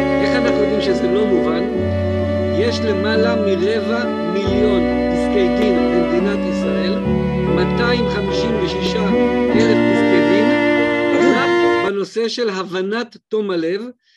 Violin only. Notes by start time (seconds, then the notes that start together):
Already playing: D5
1.75 D5
3.59 D5
4.46 D5
6.19 C#5
7.04 B4
8.70 B4
9.51 A#4
11.19 A#4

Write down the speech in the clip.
איך אנחנו יודעים שזה לא מובן? יש למעלה מרבע מיליון פסקי דין במדינת ישראל, 256 אלף פסקי דין, רק בנושא של הבנת תום הלב,